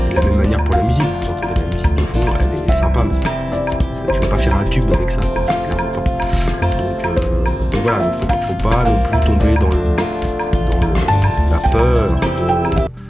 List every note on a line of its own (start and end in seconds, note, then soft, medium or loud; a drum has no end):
0.00 0.45 A#2 medium
0.00 0.41 C3 medium
0.00 2.65 F3 medium
0.00 0.43 A#3 medium
0.00 0.51 A#3 medium
0.00 0.51 C4 medium
0.00 1.03 F4 medium
0.00 2.65 F4 medium
0.00 0.19 D5 medium
0.00 cabasa soft
0.16 0.80 D2 medium
0.16 0.46 C5 medium
0.16 cabasa medium
0.16 low woodblock medium
0.32 cabasa medium
0.44 2.67 D3 medium
0.44 2.69 D3 medium
0.44 2.67 A3 medium
0.44 0.51 D5 loud
0.44 kick loud
0.44 cabasa medium
0.59 cabasa soft
0.59 low woodblock medium
0.73 1.01 D4 medium
0.73 1.81 F5 medium
0.73 cabasa medium
0.87 0.97 D2 medium
0.87 cabasa soft
1.00 2.12 A3 medium
1.00 2.13 D4 medium
1.00 1.56 F4 medium
1.00 cross-stick medium
1.00 cabasa medium
1.00 low woodblock medium
1.15 cabasa soft
1.29 cabasa medium
1.43 cabasa medium
1.43 low woodblock medium
1.56 2.13 F4 medium
1.56 kick loud
1.56 cabasa medium
1.72 cabasa soft
1.84 2.04 D2 medium
1.84 kick loud
1.84 cabasa medium
1.84 low woodblock medium
1.98 cross-stick medium
1.98 cabasa soft
2.13 2.23 A1 medium
2.13 2.75 A3 medium
2.13 2.75 D4 medium
2.13 2.76 F4 medium
2.13 cabasa medium
2.27 2.37 A1 medium
2.27 cabasa soft
2.27 low woodblock medium
2.40 2.51 C2 medium
2.40 kick medium
2.40 cabasa medium
2.56 cabasa soft
2.68 3.04 C2 loud
2.68 4.94 C3 medium
2.68 9.38 C3 medium
2.68 4.92 E3 medium
2.68 4.92 G3 medium
2.68 4.92 E4 medium
2.68 3.56 E5 loud
2.68 kick loud
2.68 cabasa medium
2.83 cabasa soft
2.83 low woodblock medium
2.97 3.25 E4 medium
2.97 cabasa medium
3.11 3.21 C2 medium
3.11 cabasa soft
3.19 cabasa soft
3.25 4.37 C4 medium
3.25 4.37 E4 medium
3.25 3.80 G4 medium
3.25 cross-stick medium
3.25 cabasa soft
3.25 low woodblock medium
3.33 cabasa soft
3.39 cabasa soft
3.52 4.10 D5 medium
3.52 cabasa medium
3.67 cabasa soft
3.67 low woodblock medium
3.80 4.37 G4 medium
3.80 kick loud
3.80 cabasa medium
3.96 cabasa soft
4.08 4.39 G1 medium
4.08 4.90 C5 medium
4.08 low woodblock medium
4.23 cross-stick medium
4.23 cabasa soft
4.28 cabasa soft
4.32 cabasa soft
4.35 4.57 C2 medium
4.35 5.22 C4 medium
4.35 4.99 E4 medium
4.35 cabasa soft
4.38 5.00 G4 medium
4.38 cabasa medium
4.51 cabasa soft
4.51 low woodblock medium
4.65 5.29 F1 medium
4.65 cabasa medium
4.81 cabasa medium
4.91 7.18 F2 medium
4.91 11.63 F3 medium
4.91 7.16 A3 medium
4.91 9.39 F4 medium
4.91 5.44 C5 medium
4.91 kick loud
4.91 cabasa medium
4.91 low woodblock medium
5.09 cabasa soft
5.22 5.50 C4 medium
5.22 cabasa medium
5.35 5.45 F1 medium
5.35 cabasa soft
5.35 low woodblock medium
5.48 6.61 A3 medium
5.48 6.62 C4 medium
5.48 6.06 F4 medium
5.48 6.85 F5 loud
5.48 cross-stick medium
5.48 cabasa medium
5.65 cabasa soft
5.78 cabasa medium
5.78 low woodblock medium
5.93 cabasa medium
6.06 6.63 F4 medium
6.06 kick loud
6.06 cabasa medium
6.20 cabasa soft
6.20 low woodblock medium
6.33 6.53 F1 medium
6.33 kick medium
6.33 cabasa medium
6.48 cross-stick medium
6.48 cabasa medium
6.61 6.71 F2 medium
6.61 7.23 A3 medium
6.61 7.46 C4 medium
6.61 7.75 F4 medium
6.61 cabasa soft
6.61 low woodblock medium
6.64 cabasa soft
6.67 cabasa soft
6.69 cabasa soft
6.71 cabasa soft
6.73 cabasa medium
6.77 cabasa soft
7.04 cabasa soft
7.04 low woodblock medium
7.16 7.53 A#1 loud
7.16 9.41 A#2 medium
7.16 9.41 A#3 medium
7.16 8.04 C5 medium
7.16 kick loud
7.16 cabasa medium
7.25 cabasa soft
7.46 7.73 C4 medium
7.46 cabasa medium
7.46 low woodblock medium
7.59 7.69 A#1 medium
7.59 cabasa soft
7.74 8.85 A#3 medium
7.74 8.85 C4 medium
7.74 8.30 F4 medium
7.74 cross-stick medium
7.74 cabasa medium
7.88 cabasa soft
7.88 low woodblock medium
8.00 8.30 E5 medium
8.00 cabasa medium
8.17 cabasa medium
8.29 8.87 F4 medium
8.29 8.84 F5 loud
8.29 kick loud
8.29 cabasa medium
8.29 low woodblock medium
8.46 cabasa soft
8.58 8.88 F1 medium
8.58 cabasa medium
8.71 cross-stick medium
8.71 cabasa soft
8.71 low woodblock medium
8.85 9.06 A#1 medium
8.85 9.48 A#3 medium
8.85 9.48 C4 medium
8.85 10.00 F4 medium
8.85 9.14 F5 medium
8.85 cabasa medium
9.00 cabasa soft
9.07 cabasa soft
9.12 9.77 D2 medium
9.12 9.42 E5 medium
9.12 cabasa medium
9.12 low woodblock medium
9.22 cabasa soft
9.29 cabasa soft
9.40 11.66 D3 medium
9.40 11.64 D3 medium
9.40 11.64 A3 medium
9.40 11.65 F4 medium
9.40 11.14 D5 loud
9.40 kick loud
9.40 cabasa medium
9.56 cabasa soft
9.56 low woodblock medium
9.71 9.98 D4 medium
9.71 cabasa medium
9.84 9.94 D2 medium
9.84 cabasa soft
9.98 11.10 A3 medium
9.98 11.10 D4 medium
9.98 10.53 F4 medium
9.98 cross-stick medium
9.98 cabasa medium
9.98 low woodblock medium
10.12 cabasa soft
10.17 cabasa soft
10.22 kick medium
10.22 cabasa soft
10.27 cabasa soft
10.27 cabasa medium
10.31 cabasa soft
10.36 cabasa soft
10.36 low woodblock medium
10.40 cabasa soft
10.53 11.03 A1 medium
10.53 11.10 F4 medium
10.53 kick loud
10.53 cabasa medium
10.69 cabasa soft
10.82 kick medium
10.82 cabasa medium
10.82 low woodblock medium
10.95 cross-stick medium
10.95 cabasa soft
10.98 cross-stick medium
11.00 cross-stick soft
11.03 cross-stick soft
11.05 cross-stick soft
11.07 11.30 G2 medium
11.07 11.72 A3 medium
11.07 11.67 A5 loud
11.07 cross-stick soft
11.07 cabasa soft
11.11 11.72 D4 medium
11.11 11.73 F4 medium
11.11 cabasa soft
11.20 cabasa soft
11.20 low woodblock medium
11.24 cabasa soft
11.29 cabasa soft
11.34 11.58 D2 medium
11.34 kick soft
11.34 cabasa soft
11.39 cabasa soft
11.43 cabasa soft
11.47 cabasa soft
11.50 cabasa soft
11.53 cabasa soft
11.57 cabasa medium
11.60 12.47 G5 loud
11.60 cabasa medium
11.64 12.01 C2 loud
11.64 12.87 C3 medium
11.64 12.87 E3 medium
11.64 12.87 G3 medium
11.64 12.87 E4 medium
11.64 12.87 E6 medium
11.64 kick medium
11.64 cabasa medium
11.79 cabasa soft
11.79 low woodblock medium
11.95 12.23 E4 medium
11.95 cabasa medium
12.08 12.18 C2 medium
12.08 cabasa soft
12.22 12.87 C4 medium
12.22 12.87 E4 medium
12.22 12.78 G4 medium
12.22 cross-stick medium
12.22 cabasa medium
12.22 low woodblock medium
12.36 cabasa soft
12.49 12.76 G5 loud
12.65 cabasa medium
12.65 low woodblock medium
12.76 12.87 G4 medium
12.76 12.87 E5 medium
12.76 kick loud
12.76 cabasa medium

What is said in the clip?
Et de la même manière pour la musique, vous entendez la musique de fond, elle est sympa, mais bon, je vais pas faire un tube avec ça, quoi, c'est clairement pas. Donc, euh, donc voilà, donc faut, faut pas non plus tomber dans le dans le, la peur de